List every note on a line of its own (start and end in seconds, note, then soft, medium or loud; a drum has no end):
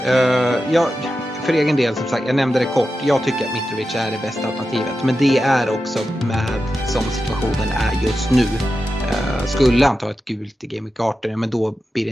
0.00 1.93 D3 medium
0.00 1.93 G3 medium
0.00 0.10 B3 medium
0.00 1.93 B3 medium
0.00 0.10 D4 medium
0.00 0.11 G4 medium
0.00 0.11 B4 medium
0.00 0.11 D5 medium
0.00 0.12 G5 loud
0.10 0.86 G2 medium
0.10 0.48 B3 medium
0.10 0.48 D4 medium
0.10 0.48 G4 medium
0.10 1.95 A4 medium
0.10 0.48 B4 medium
0.10 0.48 D5 medium
0.10 0.65 E5 loud
0.51 1.00 B3 medium
0.51 1.00 D4 medium
0.51 1.00 G4 medium
0.51 1.00 B4 medium
0.51 1.00 D5 medium
0.66 1.18 D5 loud
1.03 1.41 B3 medium
1.03 1.41 D4 medium
1.03 1.40 G4 medium
1.03 1.40 B4 medium
1.03 1.41 D5 medium
1.19 1.94 D5 medium
1.43 1.96 B3 medium
1.43 1.97 D4 medium
1.43 1.97 G4 medium
1.43 1.97 B4 medium
1.43 1.97 D5 medium
1.96 6.44 C3 medium
1.96 6.44 F3 medium
1.96 2.58 A3 loud
1.96 6.44 A3 medium
1.96 2.58 C4 loud
1.96 2.58 F4 medium
1.96 6.44 F4 loud
1.96 2.58 A4 medium
1.96 2.58 C5 loud
2.51 3.26 G5 loud
2.62 3.12 A3 medium
2.62 3.12 C4 medium
2.62 3.12 F4 medium
2.62 3.12 A4 medium
2.62 3.12 D5 medium
3.16 4.14 A3 medium
3.16 4.14 C4 medium
3.16 4.14 F4 medium
3.16 4.14 A4 medium
3.16 4.14 C5 medium
3.30 3.83 A5 loud
3.84 4.33 G5 loud
4.36 4.73 A3 medium
4.36 4.73 C4 medium
4.36 4.73 F4 medium
4.36 4.72 A4 medium
4.36 4.73 C5 medium
4.36 4.63 F5 medium
4.64 5.16 G5 loud
4.75 5.24 A3 medium
4.75 5.24 C4 medium
4.75 5.24 F4 medium
4.75 5.24 A4 medium
4.75 5.25 C5 medium
5.16 5.69 A5 medium
5.29 5.65 A3 medium
5.29 5.65 C4 medium
5.29 5.66 F4 medium
5.29 5.66 A4 medium
5.29 5.66 C5 medium
5.68 6.42 A3 medium
5.68 6.42 C4 medium
5.68 6.42 F4 medium
5.68 6.42 A4 medium
5.68 6.42 C5 medium
5.95 snare medium
6.08 high tom medium
6.21 mid tom loud
6.34 floor tom loud
6.47 6.85 G1 loud
6.47 7.23 G2 medium
6.47 9.88 D3 medium
6.47 6.84 G3 medium
6.47 6.74 G3 medium
6.47 9.88 G3 medium
6.47 6.84 B3 medium
6.47 9.88 B3 medium
6.47 6.74 B3 loud
6.47 6.84 D4 medium
6.47 6.75 D4 medium
6.47 6.84 G4 medium
6.47 9.88 G4 medium
6.47 6.84 B4 medium
6.47 6.73 B4 loud
6.47 kick loud
6.47 ride medium
6.74 7.01 B3 medium
6.74 7.00 D4 medium
6.74 7.01 B4 medium
6.74 7.51 G5 loud
6.74 kick loud
6.74 ride medium
6.88 7.25 G1 loud
6.88 7.37 G3 medium
6.88 7.37 B3 medium
6.88 7.37 D4 medium
6.88 7.37 G4 medium
6.88 7.37 B4 medium
6.88 ride soft
7.00 7.27 G3 medium
7.00 7.27 B3 medium
7.00 7.28 D4 loud
7.00 7.25 B4 loud
7.00 snare loud
7.00 ride medium
7.15 ride soft
7.26 7.77 G1 loud
7.26 7.54 B3 medium
7.26 7.53 D4 medium
7.26 7.53 B4 medium
7.26 kick loud
7.26 ride medium
7.41 8.39 G3 medium
7.41 8.39 B3 medium
7.41 8.39 D4 medium
7.41 8.39 G4 medium
7.41 8.39 A4 medium
7.41 ride medium
7.53 7.80 G3 medium
7.53 7.80 B3 medium
7.53 7.81 D4 medium
7.53 7.78 B4 medium
7.53 8.08 A5 loud
7.53 kick loud
7.53 ride medium
7.68 ride soft
7.80 8.05 B1 loud
7.80 8.07 B3 medium
7.80 8.06 D4 medium
7.80 8.07 B4 medium
7.80 kick medium
7.80 ride medium
7.94 ride soft
8.06 8.32 A1 loud
8.06 8.33 G3 medium
8.06 8.34 B3 medium
8.06 8.34 D4 medium
8.06 8.32 B4 loud
8.06 8.61 G5 loud
8.06 snare loud
8.06 ride medium
8.33 8.58 F1 medium
8.33 8.60 B3 medium
8.33 8.59 D4 medium
8.33 8.60 B4 medium
8.33 open hi-hat medium
8.33 ride medium
8.47 ride soft
8.59 8.97 G1 loud
8.59 9.36 G2 medium
8.59 8.86 G3 loud
8.59 8.97 G3 medium
8.59 8.97 B3 medium
8.59 8.87 B3 loud
8.59 8.87 D4 loud
8.59 8.97 D4 medium
8.59 8.97 G4 medium
8.59 8.97 B4 medium
8.59 8.85 B4 medium
8.59 9.14 E5 loud
8.59 kick loud
8.59 hi-hat pedal medium
8.59 ride medium
8.86 9.12 B3 medium
8.86 9.12 D4 medium
8.86 9.13 B4 medium
8.86 ride medium
9.00 9.37 G1 loud
9.00 9.49 G3 medium
9.00 9.49 B3 medium
9.00 9.49 D4 medium
9.00 9.49 G4 medium
9.00 9.49 D5 medium
9.00 ride soft
9.12 9.39 G3 medium
9.12 9.39 B3 medium
9.12 9.40 D4 medium
9.12 9.37 B4 loud
9.12 9.40 D5 medium
9.12 snare loud
9.12 ride medium
9.38 9.88 G1 loud
9.38 9.66 B3 medium
9.38 9.65 D4 medium
9.38 9.66 B4 medium
9.38 9.65 D5 loud
9.38 ride medium
9.53 9.88 G3 medium
9.53 9.88 B3 medium
9.53 9.88 D4 medium
9.53 9.88 G4 medium
9.53 9.88 B4 medium
9.53 ride medium
9.65 9.88 G3 medium
9.65 9.88 B3 medium
9.65 9.88 D4 medium
9.65 9.88 B4 medium
9.65 9.88 D5 medium
9.65 kick loud
9.65 ride medium
9.79 ride soft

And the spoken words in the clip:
Eh, jag, för egen del som sagt, jag nämnde det kort. Jag tycker att Mitrovic är det bästa alternativet. Men det är också med som situationen är just nu. Eh, skulle han ta ett gult i Game Week 18, ja, men då blir det